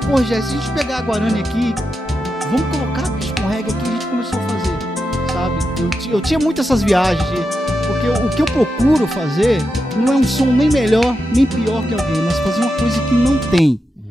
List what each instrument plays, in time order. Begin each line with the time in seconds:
Already playing: nylon-string guitar G3 B3 C4 E4 B4, flugelhorn G4, string machine E5 G5
0.02 fretless electric bass C2, closed hi-hat, low conga, shaker
0.17 kick, closed hi-hat, shaker
0.34 closed hi-hat
0.48 nylon-string guitar G3 B3 C4 E4, shaker
0.52 nylon-string guitar B4
0.65 closed hi-hat, high conga, shaker
0.81 finger snap, kick, closed hi-hat, low woodblock, shaker
0.98 fretless electric bass E2
1.13 fretless electric bass E2, shaker
1.27 nylon-string guitar G3 C4 E4 B4, closed hi-hat, shaker
1.32 nylon-string guitar C5
1.45 kick, closed hi-hat, shaker
1.62 closed hi-hat, high conga
1.77 fretless electric bass G1, flugelhorn A4, high conga, low woodblock, shaker
1.93 closed hi-hat, shaker
2.07 fretless electric bass D2, nylon-string guitar F3 C4 D4 E4, string machine C5 E5 D6, kick, closed hi-hat, shaker
2.11 nylon-string guitar A4
2.25 closed hi-hat, muted conga, low conga
2.41 low woodblock, shaker
2.57 fretless electric bass D2, closed hi-hat, muted conga, low conga, shaker
2.73 closed hi-hat, shaker
3.03 nylon-string guitar F3 C4 D4 E5, kick, shaker
3.07 nylon-string guitar A4
3.21 closed hi-hat, muted conga, shaker
3.37 fretless electric bass A1, flugelhorn G4, finger snap, kick, closed hi-hat, low woodblock, shaker
3.69 fretless electric bass D2, flugelhorn F4, high conga, shaker
3.85 closed hi-hat, low conga, shaker
4.00 closed hi-hat, shaker
4.32 fretless electric bass G2, flugelhorn A4, low woodblock, shaker
4.49 closed hi-hat, high conga, shaker
4.62 fretless electric bass F1, nylon-string guitar F3 A3 C4 E4, string machine A4, kick, closed hi-hat, shaker
4.66 nylon-string guitar A4
4.81 closed hi-hat, muted conga, low conga
4.96 flugelhorn C5, high conga, shaker
5.13 fretless electric bass F1, closed hi-hat, muted conga, low conga, shaker
5.29 closed hi-hat, low woodblock, shaker
5.58 nylon-string guitar F3 A3 C4 E4, kick, shaker
5.63 nylon-string guitar A4
5.76 closed hi-hat, muted conga, high conga, shaker
5.92 finger snap, kick, closed hi-hat, shaker
6.24 fretless electric bass F1, kick, low woodblock, shaker
6.41 closed hi-hat, shaker
6.56 closed hi-hat, shaker
6.72 fretless electric bass F1, high conga
6.82 flugelhorn E5
6.88 string machine A4 G5 A5, flugelhorn D5, kick, muted conga, high conga, shaker
7.04 fretless electric bass A1, closed hi-hat, shaker
7.18 fretless electric bass A1, nylon-string guitar G3 B3 C4 E4, kick, closed hi-hat, low woodblock, shaker
7.22 nylon-string guitar A4
7.35 closed hi-hat, muted conga, low conga
7.52 shaker
7.68 fretless electric bass A1, closed hi-hat, muted conga, low conga, shaker
7.83 closed hi-hat, shaker
8.13 nylon-string guitar G3 A3 C4 E4, kick, low woodblock, shaker
8.17 nylon-string guitar A4
8.32 closed hi-hat, muted conga, shaker
8.47 fretless electric bass E2, flugelhorn C5, finger snap, kick, closed hi-hat, shaker
8.79 fretless electric bass A1, flugelhorn G4, high conga, shaker
8.95 closed hi-hat, low conga, shaker
9.11 closed hi-hat, low woodblock, shaker
9.43 fretless electric bass D2, flugelhorn A4, shaker
9.59 closed hi-hat, high conga, shaker
9.68 flugelhorn C5
9.72 fretless electric bass C2, nylon-string guitar G3 B3 C4 E4, flugelhorn B4, string machine B5 E6, kick, closed hi-hat, shaker
9.77 nylon-string guitar B4
9.91 closed hi-hat, muted conga, low conga
10.06 high conga, low woodblock, shaker
10.22 fretless electric bass C2, closed hi-hat, muted conga, low conga, shaker
10.39 closed hi-hat, shaker
10.68 nylon-string guitar G3 B3 C4 E4, kick, shaker
10.73 nylon-string guitar B4
10.86 closed hi-hat, muted conga, high conga, shaker
11.02 finger snap, kick, closed hi-hat, low woodblock, shaker
11.19 fretless electric bass E2
11.34 fretless electric bass E2, kick, shaker
11.48 nylon-string guitar G3 C4 E4 B4, closed hi-hat, shaker
11.53 nylon-string guitar C5
11.67 closed hi-hat, shaker
11.83 high conga
11.98 fretless electric bass G1, flugelhorn D5, kick, muted conga, high conga, low woodblock, shaker
12.15 closed hi-hat, shaker
12.28 fretless electric bass D2, nylon-string guitar F3 C4 D4 E4, string machine D5 C6, kick, closed hi-hat, shaker
12.32 nylon-string guitar A4
12.46 closed hi-hat, muted conga, low conga
12.62 low woodblock, shaker
12.78 fretless electric bass D2, closed hi-hat, muted conga, low conga, shaker
12.94 closed hi-hat, shaker
13.24 nylon-string guitar F3 C4 D4 E4, kick, shaker
13.28 nylon-string guitar A4
13.42 closed hi-hat, muted conga, shaker